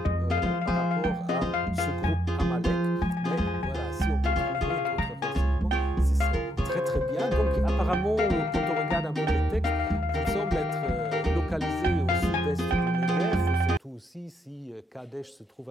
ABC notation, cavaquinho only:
X:1
M:4/4
L:1/16
Q:1/4=122
K:Fm
V:1 name="Cavaquinho"
z2 [FAc] [FAc] z [FAc]3 z2 [FAc] [FAc]2 z [FAc]2 | z2 [FAc] [FAc] z [FAc]3 z2 [FAc] [FAc]2 z [FAc]2 | z2 [FAd] [FAd] z [FAd]3 z2 [FAd] [FAd]2 z [FAd]2 | z2 [FAd] [FAB] z [FAd]3 z2 [FAc] [FAd]2 z [FAd]2 |
z2 [EGB] [EGB] z [EGB]3 z2 [EGB] [EGB]2 z [EGB]2 | z2 [EGB] [EGB] z [EGB]3 z2 [EGB] [EGB]2 z [EGB]2 | z2 [FAc] [FAc]2 z [FAc]2 z2 [FAc] [FAc]2 z2 [FAe] |]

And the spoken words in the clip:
euh, par rapport à ce groupe Amalek. Mais voilà, si on peut trouver d'autres renseignements, ce serait très très bien. Donc apparemment, euh, quand on regarde un peu les textes, il semble être euh, localisé au sud-est du Negev, surtout aussi si Kadesh se trouve